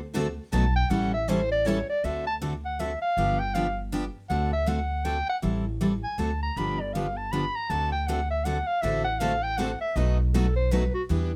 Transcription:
Already playing: upright bass D2
0.15 steel-string acoustic guitar D3 A3 C4 F#4 A4
0.53 upright bass B1, steel-string acoustic guitar B2 F#3 A3 D#4 F#4 B4, clarinet A5
0.76 clarinet G5
0.90 upright bass A1, steel-string acoustic guitar E3 G3 C#4 E4 A4, clarinet F#5
1.14 clarinet E5
1.29 steel-string acoustic guitar E3 G3 C#4 E4 A4, clarinet C5
1.52 clarinet D5
1.66 steel-string acoustic guitar E3 G3 C#4 E4 A4, clarinet C#5
1.90 clarinet D5
2.04 upright bass D2, steel-string acoustic guitar D3 A3 C4 F#4 A4, clarinet E5
2.27 clarinet A5
2.42 steel-string acoustic guitar D3 A3 C4 F#4 A4
2.65 clarinet F#5
2.79 steel-string acoustic guitar D3 A3 C4 F#4 A4, clarinet E5
3.02 clarinet F5
3.17 upright bass G1, steel-string acoustic guitar D3 F3 B3 D4 G4
3.39 clarinet G5
3.54 steel-string acoustic guitar D3 F3 B3 D4 G4, clarinet F5
3.92 steel-string acoustic guitar D3 F3 B3 D4 G4
4.30 upright bass D2, steel-string acoustic guitar D3 A3 C4 F#4 A4, clarinet F#5
4.53 clarinet E5
4.66 steel-string acoustic guitar D3 A3 C4 F#4 A4, clarinet F#5
5.05 steel-string acoustic guitar D3 A3 C4 F#4 A4, clarinet G5
5.29 clarinet F#5
5.42 upright bass A1, steel-string acoustic guitar E3 G3 C4 E4 A4
5.81 steel-string acoustic guitar E3 G3 C4 E4 A4
6.04 clarinet G#5
6.18 upright bass D2, steel-string acoustic guitar D3 A3 C4 F#4 A4, clarinet A5
6.43 clarinet A#5
6.56 upright bass G1, steel-string acoustic guitar D3 F3 B3 D4 G4, clarinet B5
6.81 clarinet D5
6.94 steel-string acoustic guitar D3 F3 B3 D4 G4, clarinet F5
7.17 clarinet A5
7.32 steel-string acoustic guitar D3 F3 B3 D4 G4, clarinet B5
7.56 clarinet A#5
7.70 upright bass D2, steel-string acoustic guitar D3 A3 C4 F#4 A4, clarinet A5
7.92 clarinet G5
8.07 steel-string acoustic guitar D3 A3 C4 F#4 A4, clarinet F#5
8.30 clarinet E5
8.45 steel-string acoustic guitar D3 A3 C4 F#4 A4, clarinet F#5
8.67 clarinet F5
8.81 upright bass A1, steel-string acoustic guitar D3 A3 C4 F#4 A4, clarinet E5
9.04 clarinet F#5
9.20 steel-string acoustic guitar D3 A3 C4 F#4 A4, clarinet F5
9.43 clarinet G5
9.57 steel-string acoustic guitar D3 A3 C4 F#4 A4, clarinet F#5
9.81 clarinet E5
9.96 upright bass B1, steel-string acoustic guitar B2 F#3 A3 D#4 F#4 B4, clarinet D#5
10.20 clarinet F#4
10.33 steel-string acoustic guitar B2 F#3 A3 D#4 F#4 B4, clarinet A4
10.56 clarinet C5
10.71 steel-string acoustic guitar B2 F#3 A3 D#4 F#4 B4, clarinet B4
10.94 clarinet F#4
11.09 upright bass E2, steel-string acoustic guitar E3 G3 B3 D4 E4 G4 B4

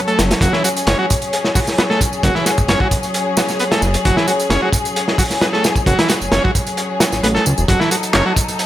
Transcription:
Already playing: string section F#3 C#4 A4
0.08 transistor combo organ A3, closed hi-hat
0.19 analog synth bass F#1, snare, closed hi-hat, tambourine
0.31 snare, closed hi-hat, tambourine
0.41 analog synth bass F#1, transistor combo organ F#3, string section G#4, kick, closed hi-hat, tambourine
0.53 transistor combo organ E3, snare
0.64 transistor combo organ F#3, closed hi-hat, tambourine
0.77 closed hi-hat, tambourine
0.87 analog synth bass F#1, transistor combo organ C#4, snare, closed hi-hat, tambourine
0.99 transistor combo organ F#3
1.10 kick, closed hi-hat, tambourine
1.22 closed hi-hat, tambourine
1.33 closed hi-hat, tambourine
1.44 snare
1.55 transistor combo organ F#3, kick, open hi-hat, tambourine
1.67 snare, tambourine
1.78 transistor combo organ B3, snare, closed hi-hat, tambourine
1.90 transistor combo organ A3, snare
2.01 kick, closed hi-hat, tambourine
2.13 tambourine
2.23 analog synth bass F#1, transistor combo organ F#3, kick, closed hi-hat, tambourine
2.35 transistor combo organ E3, snare
2.46 transistor combo organ F#3, snare, closed hi-hat, tambourine
2.58 analog synth bass F#1, kick, tambourine
2.68 analog synth bass F#1, transistor combo organ C#4, snare, closed hi-hat, tambourine
2.80 transistor combo organ F#3, kick
2.91 kick, closed hi-hat, tambourine
3.03 closed hi-hat, tambourine
3.14 closed hi-hat, tambourine
3.37 transistor combo organ F#3, snare, closed hi-hat, tambourine
3.48 snare, tambourine
3.59 transistor combo organ B3, closed hi-hat, tambourine
3.71 transistor combo organ A3, snare, closed hi-hat
3.82 analog synth bass F#1, snare, tambourine
3.94 closed hi-hat, tambourine
4.05 analog synth bass F#1, transistor combo organ F#3, kick, closed hi-hat, tambourine
4.17 transistor combo organ E3, snare
4.27 transistor combo organ F#3, closed hi-hat, tambourine
4.40 closed hi-hat, tambourine
4.50 analog synth bass F#1, transistor combo organ C#4, snare, closed hi-hat, tambourine
4.62 transistor combo organ F#3
4.73 kick, closed hi-hat, tambourine
4.85 closed hi-hat, tambourine
4.96 closed hi-hat, tambourine
5.08 snare
5.18 transistor combo organ F#3, kick, open hi-hat, tambourine
5.31 snare, tambourine
5.41 transistor combo organ B3, snare, closed hi-hat, tambourine
5.53 transistor combo organ A3, snare
5.64 snare, closed hi-hat, tambourine
5.76 kick, tambourine
5.86 analog synth bass F#1, transistor combo organ F#3, kick, closed hi-hat, tambourine
5.98 transistor combo organ E3, snare, closed hi-hat
6.09 transistor combo organ F#3, snare, closed hi-hat, tambourine
6.21 analog synth bass F#1, tambourine
6.31 analog synth bass F#1, transistor combo organ C#4, snare, closed hi-hat, tambourine
6.44 transistor combo organ F#3, kick
6.55 kick, closed hi-hat, tambourine
6.67 closed hi-hat, tambourine
6.77 closed hi-hat, tambourine
7.00 transistor combo organ F#3, snare, closed hi-hat, tambourine
7.12 analog synth bass A1, snare, tambourine
7.23 analog synth bass A1, transistor combo organ B3, closed hi-hat, tambourine
7.35 transistor combo organ A3, snare
7.46 analog synth bass C#2, tambourine
7.58 analog synth bass E1, tambourine
7.68 analog synth bass F#1, transistor combo organ F#3, string section D#4 A4, kick, closed hi-hat, tambourine
7.80 transistor combo organ E3, snare
7.91 transistor combo organ F#3, closed hi-hat, tambourine
8.03 closed hi-hat, tambourine
8.13 analog synth bass F#1, transistor combo organ C#4, snare, clap, closed hi-hat, tambourine
8.26 transistor combo organ F#3
8.36 kick, closed hi-hat, tambourine
8.48 closed hi-hat, tambourine
8.59 closed hi-hat, tambourine

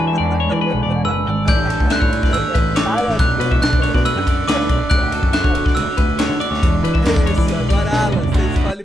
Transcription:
Already playing: clean electric guitar E2 D3 B3 D4, glockenspiel G#5
0.00 picked electric bass E3
0.07 clean electric guitar G#3 E5
0.18 picked electric bass E2, clean electric guitar E3 D4 D5
0.40 clean electric guitar G#3 C#5
0.51 picked electric bass E3, clean electric guitar D5
0.61 clean electric guitar B3 B4
0.73 picked electric bass B1
0.83 picked electric bass E1, clean electric guitar B2 D5
1.05 picked electric bass F#1, clean electric guitar F#2 B4, glockenspiel E6
1.27 picked electric bass G#1, clean electric guitar G#2 D5
1.48 picked electric bass A1, clean electric guitar A2 G3 A3 D4 D5, glockenspiel G6, kick, ride
1.59 clean electric guitar G4
1.70 clean electric guitar G3 A4, ride
1.80 picked electric bass D2, kick
1.90 clean electric guitar D3 D4 E5, glockenspiel F#6, snare, ride
2.00 picked electric bass A2, clean electric guitar C#5, kick
2.12 clean electric guitar G3, ride
2.23 clean electric guitar D5, kick, snare
2.33 picked electric bass A1, clean electric guitar A3, glockenspiel E6, ride
2.44 clean electric guitar C#5
2.54 picked electric bass A1, clean electric guitar E2 B4, kick, ride
2.75 clean electric guitar G2 C#5, glockenspiel D6, snare, ride
2.87 picked electric bass A2
2.96 clean electric guitar A2 D5, ride
3.07 picked electric bass A1, clean electric guitar C#5, snare
3.19 picked electric bass B1, clean electric guitar B2 A3 B3 D4, glockenspiel F#6, kick, ride
3.39 picked electric bass B2, clean electric guitar F#3 B4, ride
3.51 clean electric guitar A3 E5, kick
3.61 picked electric bass B1, clean electric guitar D3 D4 D5, glockenspiel F#6, snare, ride
3.73 kick
3.82 clean electric guitar A3 C#5, ride
3.94 picked electric bass B2, clean electric guitar D5, kick, snare
4.05 clean electric guitar A3 B4, glockenspiel E6, ride
4.15 picked electric bass F#2, clean electric guitar B3
4.26 clean electric guitar F#2 D5, kick, ride
4.48 picked electric bass D2, clean electric guitar D4 B4, glockenspiel D6, snare, ride
4.60 snare
4.69 picked electric bass B1, clean electric guitar A3 D5, kick, ride
4.80 clean electric guitar B3
4.90 clean electric guitar D2 F#3 B3 F#4 D5, picked electric bass D2, glockenspiel F#6, kick, ride
5.02 clean electric guitar G4
5.11 clean electric guitar F#3 A4, ride
5.23 picked electric bass F#2, kick
5.33 clean electric guitar D3 F#4 E5, glockenspiel F#6, snare, ride
5.44 picked electric bass D3, clean electric guitar C#5, kick
5.55 clean electric guitar F#3, ride
5.65 clean electric guitar D5, kick, snare
5.75 picked electric bass D2, clean electric guitar B3, glockenspiel E6, ride
5.86 clean electric guitar C#5
5.97 picked electric bass D2, clean electric guitar A2 B4, kick, ride
6.19 clean electric guitar F#4 C#5, snare, ride
6.29 picked electric bass D3, snare
6.40 clean electric guitar B3 D5, glockenspiel D6, ride
6.51 picked electric bass D2, clean electric guitar C#5, snare
6.63 picked electric bass E2, clean electric guitar E2 G#3 B3 D4, kick, ride
6.83 picked electric bass E3, clean electric guitar F#3 B4, ride
6.94 clean electric guitar G#3 E5, kick
7.05 picked electric bass E2, clean electric guitar E3 D4 D5, snare, ride
7.16 kick, snare
7.26 clean electric guitar G#3 C#5, ride
7.37 picked electric bass E3, clean electric guitar D5, kick
7.47 clean electric guitar B3 B4, ride
7.59 picked electric bass B1
7.69 picked electric bass G#1, clean electric guitar B2 D5, kick, ride
7.91 picked electric bass B1, clean electric guitar D4 B4, snare
8.02 mid tom
8.12 picked electric bass C#2, clean electric guitar B3 D5, mid tom
8.23 floor tom
8.33 clean electric guitar D2 F#3 B3 F#4 C#5, picked electric bass D2, overdriven electric guitar D3 A3 D4 F#4, kick, ride
8.54 overdriven electric guitar A3 D4 F#4, clean electric guitar E4 B4, kick, ride
8.67 picked electric bass D2

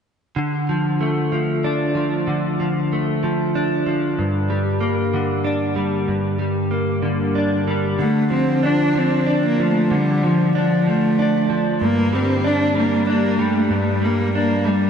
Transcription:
0.36 clean electric guitar D3
0.69 clean electric guitar F3
1.01 clean electric guitar A3
1.32 clean electric guitar F3
1.64 clean electric guitar D4
1.95 clean electric guitar F3
2.27 clean electric guitar D3
2.60 clean electric guitar F3
2.93 clean electric guitar A3
3.23 clean electric guitar F3
3.55 clean electric guitar D4
3.87 clean electric guitar F3
4.18 clean electric guitar G2
4.50 clean electric guitar G3
4.81 clean electric guitar A#3
5.14 clean electric guitar D3
5.44 clean electric guitar D4
5.76 clean electric guitar G3
6.08 clean electric guitar G2
6.39 clean electric guitar G3
6.71 clean electric guitar A#3
7.03 clean electric guitar D3
7.35 clean electric guitar D4
7.68 clean electric guitar G3
7.99 clean electric guitar D3, cello A3
8.30 clean electric guitar F3, cello C4
8.63 clean electric guitar D4, cello D4
8.95 clean electric guitar F3, cello C4
9.27 clean electric guitar D4
9.46 cello A#3
9.60 clean electric guitar F3, cello A3
9.91 clean electric guitar D3, cello G3
10.23 clean electric guitar F3, cello F3
10.55 cello F3, clean electric guitar D4
10.87 clean electric guitar F3, cello A3
11.19 clean electric guitar D4
11.50 clean electric guitar F3
11.81 clean electric guitar G2, cello A#3
12.13 clean electric guitar G3, cello C4
12.44 clean electric guitar D4, cello D4
12.75 clean electric guitar G3, cello A#3
13.07 cello A#3, clean electric guitar D4
13.39 clean electric guitar G3, cello A3
13.70 clean electric guitar G2, cello G3
14.02 clean electric guitar G3, cello A#3
14.35 cello A#3, clean electric guitar D4
14.65 clean electric guitar G3, cello G3

